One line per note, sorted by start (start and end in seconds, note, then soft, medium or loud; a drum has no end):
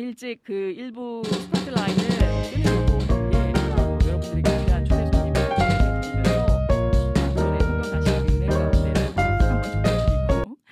1.31 snare medium
1.54 snare medium
1.76 snare medium
1.87 snare medium
1.97 snare medium
2.09 snare medium
2.19 2.39 G#1 loud
2.19 2.43 G#3 medium
2.19 2.44 D#4 medium
2.19 2.44 C5 medium
2.19 kick loud
2.19 crash medium
2.19 tambourine medium
2.43 closed hi-hat medium
2.43 tambourine medium
2.55 2.64 G#1 medium
2.64 2.88 A#1 medium
2.64 3.00 G#3 medium
2.64 3.00 D#4 medium
2.64 2.76 D#4 medium
2.64 2.76 G#4 medium
2.64 3.01 C5 medium
2.64 2.76 C5 medium
2.64 snare medium
2.64 clap medium
2.64 closed hi-hat medium
2.64 tambourine medium
2.87 3.06 C2 medium
2.87 kick loud
2.87 closed hi-hat medium
2.87 tambourine soft
2.99 snare soft
3.09 3.29 A#1 loud
3.09 3.28 A#3 medium
3.09 3.28 F4 medium
3.09 3.29 C#5 loud
3.09 kick medium
3.09 closed hi-hat medium
3.32 3.51 C2 medium
3.32 3.68 A#3 medium
3.32 3.42 C#4 medium
3.32 3.42 F4 medium
3.32 3.68 F4 medium
3.32 3.42 A#4 medium
3.32 3.69 C#5 medium
3.32 kick medium
3.32 closed hi-hat medium
3.32 tambourine medium
3.54 3.73 C#2 loud
3.54 3.87 D#4 medium
3.54 3.66 F4 medium
3.54 3.87 G4 loud
3.54 3.87 A#4 loud
3.54 3.66 A#4 medium
3.54 3.66 C#5 medium
3.54 snare loud
3.54 clap medium
3.54 closed hi-hat medium
3.54 tambourine medium
3.76 3.96 D#2 loud
3.76 4.31 A#3 medium
3.76 4.31 G4 medium
3.76 4.32 D#5 medium
3.76 kick medium
3.76 closed hi-hat medium
3.76 tambourine soft
4.00 4.19 D#2 loud
4.00 kick loud
4.00 closed hi-hat medium
4.00 tambourine medium
4.22 closed hi-hat medium
4.22 tambourine medium
4.34 4.43 D#2 medium
4.44 4.63 C2 medium
4.44 4.79 A#3 medium
4.44 4.55 G4 medium
4.44 4.80 G4 medium
4.44 4.56 A#4 medium
4.44 4.56 D#5 medium
4.44 4.80 D#5 medium
4.44 snare loud
4.44 clap medium
4.44 closed hi-hat medium
4.44 tambourine medium
4.57 snare soft
4.67 4.86 C#2 medium
4.67 kick medium
4.67 closed hi-hat medium
4.67 tambourine soft
4.89 5.08 D#2 loud
4.89 5.08 C#4 medium
4.89 5.08 G4 medium
4.89 5.09 D#5 medium
4.89 kick medium
4.89 closed hi-hat medium
4.89 tambourine soft
5.12 5.31 D#2 medium
5.12 5.47 C#4 medium
5.12 5.22 D#4 medium
5.12 5.22 G4 medium
5.12 5.48 G4 medium
5.12 5.22 A#4 medium
5.12 5.48 D#5 medium
5.12 kick medium
5.12 closed hi-hat medium
5.12 tambourine medium
5.33 5.43 C2 medium
5.33 5.45 G4 medium
5.33 5.67 G4 medium
5.33 5.67 A#4 medium
5.33 5.45 C#5 medium
5.33 5.67 C#5 loud
5.33 5.46 D#5 medium
5.33 snare medium
5.33 clap medium
5.33 tambourine loud
5.51 5.58 G5 medium
5.56 5.66 F#1 medium
5.56 snare medium
5.56 tambourine medium
5.61 6.28 F5 loud
5.68 5.78 G1 medium
5.68 snare medium
5.79 5.98 G#1 medium
5.79 6.26 C4 medium
5.79 6.26 G#4 medium
5.79 6.27 D#5 medium
5.79 kick loud
5.79 closed hi-hat medium
5.79 tambourine medium
6.02 closed hi-hat medium
6.02 tambourine soft
6.14 6.23 G#1 medium
6.24 6.44 A#1 medium
6.24 6.35 G#4 medium
6.24 6.35 C5 medium
6.24 6.35 D#5 medium
6.24 6.72 D#5 medium
6.24 snare loud
6.24 clap medium
6.24 closed hi-hat medium
6.24 tambourine medium
6.47 6.66 C2 medium
6.47 kick medium
6.47 closed hi-hat medium
6.69 6.88 A#1 loud
6.69 7.23 A#3 medium
6.69 7.23 F4 medium
6.69 7.62 C#5 medium
6.69 7.24 C#5 medium
6.69 kick medium
6.69 closed hi-hat medium
6.69 tambourine soft
6.92 7.11 C2 medium
6.92 kick medium
6.92 closed hi-hat medium
6.92 tambourine medium
7.15 7.33 C#2 medium
7.15 7.26 C#4 medium
7.15 7.26 F4 medium
7.15 7.26 A#4 medium
7.15 snare loud
7.15 clap medium
7.15 closed hi-hat medium
7.15 tambourine medium
7.35 7.56 D#2 medium
7.35 7.42 F#3 medium
7.35 8.09 D#4 medium
7.35 8.09 A#4 medium
7.35 closed hi-hat medium
7.35 tambourine soft
7.41 8.11 G3 medium
7.60 7.78 D#2 medium
7.60 8.91 A#4 medium
7.60 kick loud
7.60 closed hi-hat medium
7.60 tambourine medium
7.83 closed hi-hat medium
7.83 tambourine soft
7.94 8.03 D#2 medium
8.05 8.24 C2 medium
8.05 8.16 G4 medium
8.05 8.16 A#4 medium
8.05 8.16 D#5 medium
8.05 snare loud
8.05 clap medium
8.05 closed hi-hat medium
8.05 tambourine medium
8.27 8.46 C#2 medium
8.27 kick medium
8.27 closed hi-hat medium
8.27 tambourine soft
8.48 8.68 D#2 loud
8.48 9.03 G3 medium
8.48 9.03 D#4 medium
8.48 8.55 C5 medium
8.48 closed hi-hat medium
8.48 tambourine soft
8.55 9.06 C#5 loud
8.73 8.91 D#2 medium
8.73 kick medium
8.73 closed hi-hat medium
8.73 tambourine medium
8.95 9.04 C2 medium
8.95 9.05 G4 medium
8.95 9.05 C#5 medium
8.95 9.06 D#5 medium
8.95 snare loud
8.95 clap medium
8.95 closed hi-hat medium
8.95 tambourine medium
9.16 9.26 F#1 medium
9.16 9.28 G3 medium
9.16 9.29 D#4 medium
9.16 9.29 F4 medium
9.16 9.87 F5 loud
9.16 closed hi-hat medium
9.16 tambourine soft
9.29 9.38 G1 medium
9.39 9.58 G#1 loud
9.39 9.86 G#3 medium
9.39 9.86 D#4 medium
9.39 9.87 C5 medium
9.39 kick loud
9.39 closed hi-hat medium
9.39 tambourine medium
9.63 closed hi-hat medium
9.63 tambourine soft
9.74 9.83 G#1 medium
9.84 10.04 A#1 medium
9.84 9.95 G#4 medium
9.84 9.95 C5 medium
9.84 10.31 D#5 medium
9.84 9.95 D#5 medium
9.84 snare loud
9.84 clap medium
9.84 closed hi-hat medium
9.84 tambourine medium
9.97 snare soft
10.07 10.29 C2 medium
10.07 kick medium
10.07 closed hi-hat medium
10.07 tambourine soft
10.29 10.44 A#1 medium
10.29 10.44 F3 medium
10.29 10.44 C#4 medium
10.29 10.44 A#4 medium
10.29 10.44 C#5 medium
10.29 kick medium
10.29 closed hi-hat medium